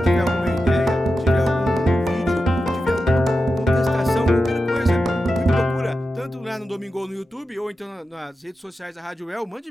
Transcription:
0.00 0.72 A#2 medium
0.00 0.74 D4 medium
0.00 0.93 A#4 medium
0.00 0.59 G5 medium
0.06 0.72 F3 medium
0.06 djembe bass medium
0.16 djembe tone medium
0.27 1.27 F5 medium
0.27 djembe slap medium
0.47 1.50 E5 medium
0.47 djembe slap soft
0.47 djembe tone medium
0.57 djembe slap medium
0.67 1.26 C3 medium
0.67 djembe bass medium
0.77 djembe tone medium
0.87 1.66 A4 medium
0.87 djembe slap medium
1.06 djembe tone medium
1.17 djembe slap medium
1.27 1.92 C3 medium
1.27 djembe bass medium
1.37 djembe tone medium
1.46 3.15 D4 medium
1.46 djembe slap medium
1.57 djembe slap soft
1.67 2.93 A4 medium
1.67 djembe tone medium
1.76 djembe slap medium
1.86 3.12 F3 medium
1.86 djembe bass medium
2.07 3.18 D5 medium
2.07 djembe slap medium
2.27 3.78 F4 medium
2.27 djembe tone medium
2.37 djembe slap soft
2.46 4.26 C4 medium
2.46 djembe bass medium
2.57 djembe tone medium
2.66 3.85 C5 medium
2.66 djembe slap medium
2.87 3.33 A#4 medium
2.87 djembe slap soft
2.87 djembe tone medium
2.98 djembe slap medium
3.07 3.66 C3 medium
3.07 djembe bass medium
3.17 djembe tone soft
3.27 4.08 A4 medium
3.27 djembe slap medium
3.47 djembe tone medium
3.57 djembe slap soft
3.67 4.32 C3 medium
3.67 djembe bass medium
3.77 djembe slap soft
3.77 djembe tone soft
3.87 5.55 D4 medium
3.87 djembe slap medium
3.97 djembe slap soft
4.06 4.74 A4 medium
4.06 djembe tone medium
4.17 djembe slap medium
4.26 5.52 A#2 medium
4.26 djembe bass medium
4.36 djembe slap soft
4.36 djembe tone soft
4.45 5.41 G5 medium
4.45 djembe slap medium
4.68 5.95 A#4 medium
4.76 djembe slap medium
4.86 5.52 F3 medium
4.86 djembe bass medium
5.06 6.08 F5 medium
5.06 djembe slap medium
5.16 djembe slap soft
5.26 6.32 E5 medium
5.26 djembe tone medium
5.36 djembe slap medium
5.46 9.03 C3 medium
5.46 djembe bass medium
5.53 9.07 C4 medium
5.53 9.11 C5 medium

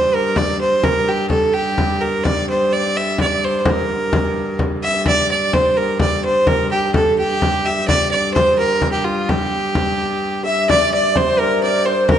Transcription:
0.00 5.06 G2 medium
0.00 0.16 C5 medium
0.14 0.38 A#4 medium
0.36 0.60 D5 medium
0.36 frame drum medium
0.61 0.85 C5 medium
0.84 1.10 A#4 medium
0.84 frame drum medium
1.08 1.29 G4 medium
1.30 1.55 A4 medium
1.30 frame drum medium
1.53 2.02 G4 medium
1.78 frame drum medium
2.01 2.25 A#4 medium
2.24 2.48 D5 medium
2.24 frame drum medium
2.49 2.74 C5 medium
2.73 2.99 D5 medium
2.97 3.20 E5 medium
3.18 3.46 D5 medium
3.18 frame drum medium
3.44 3.58 C5 medium
3.58 3.72 C5 medium
3.65 frame drum medium
3.70 4.62 A#4 medium
3.90 frame drum soft
4.13 frame drum medium
4.36 frame drum soft
4.59 frame drum medium
4.82 5.05 E5 medium
4.82 frame drum soft
5.06 10.71 G2 medium
5.06 5.29 D5 medium
5.06 frame drum medium
5.31 5.55 D5 medium
5.53 5.78 C5 medium
5.53 frame drum medium
5.77 6.00 A#4 medium
6.00 6.22 D5 medium
6.00 frame drum medium
6.25 6.49 C5 medium
6.47 6.71 A#4 medium
6.47 frame drum medium
6.71 6.93 G4 medium
6.94 7.16 A4 medium
6.94 frame drum medium
7.19 7.67 G4 medium
7.42 frame drum medium
7.65 7.87 E5 medium
7.88 8.10 D5 medium
7.88 frame drum medium
8.11 8.33 D5 medium
8.34 8.56 C5 medium
8.34 frame drum medium
8.59 8.91 A#4 medium
8.82 frame drum medium
8.92 9.06 G4 medium
9.04 9.30 F4 medium
9.28 10.44 G4 medium
9.28 frame drum medium
9.75 frame drum medium
10.45 10.67 E5 medium
10.45 12.19 E5 medium
10.45 10.71 E5 medium
10.69 12.19 G2 medium
10.69 10.92 D5 medium
10.69 10.91 D5 medium
10.69 frame drum medium
10.92 11.63 D5 medium
10.92 11.14 D5 medium
10.92 11.18 D5 medium
11.16 11.38 C5 medium
11.16 11.87 C5 medium
11.16 11.40 C5 medium
11.16 frame drum medium
11.39 11.62 A#4 medium
11.39 12.09 A#4 medium
11.39 11.84 A#4 medium
11.63 11.87 D5 medium
11.63 12.19 D5 medium
11.86 12.09 C5 medium
11.86 12.08 C5 medium
11.86 12.19 C5 medium
12.09 12.19 A#4 medium
12.09 frame drum medium

